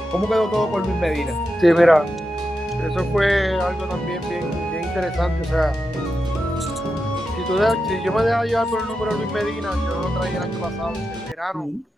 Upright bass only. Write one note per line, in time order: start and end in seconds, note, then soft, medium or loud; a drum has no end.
0.00 0.20 C#2 medium
0.22 0.51 F#2 medium
0.53 0.82 F2 medium
0.84 1.43 C#2 medium
1.46 2.04 F#2 medium
2.08 2.66 C#2 medium
2.68 3.27 B1 medium
3.29 3.87 C#2 medium
3.91 4.21 C#3 medium
4.21 4.39 F#2 medium
4.40 muted upright bass stroke soft
4.52 4.70 E2 medium
4.71 muted upright bass stroke soft
4.83 4.93 D#2 medium
4.93 5.03 C#2 medium
5.03 5.13 B1 medium
5.14 5.42 C#2 medium
5.43 5.73 B1 medium
5.74 6.04 A#1 medium
6.05 6.35 B1 medium
6.36 6.65 E1 medium
6.65 6.96 F#1 medium
6.96 7.14 G#1 medium
7.15 muted upright bass stroke soft
7.27 7.56 D#2 medium
7.56 7.75 E2 medium
7.77 muted upright bass stroke soft
7.87 8.16 F#2 loud
8.17 8.48 G#2 medium
8.49 8.79 D#2 medium
8.79 9.09 E2 medium
9.10 9.40 F#2 medium
9.40 9.70 E2 medium
9.71 10.02 D2 medium
10.02 10.32 B1 medium
10.33 10.62 A1 medium
10.63 10.94 G1 medium
10.95 11.13 A1 medium
11.15 muted upright bass stroke soft
11.25 11.32 B1 medium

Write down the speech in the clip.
cómo quedó todo con Luis Medina. Sí, mira, eso fue algo también bien, bien interesante. O sea, si, tú de- si yo me dejaba llevar por el número de Luis Medina, yo no lo traía el año pasado, desde el verano.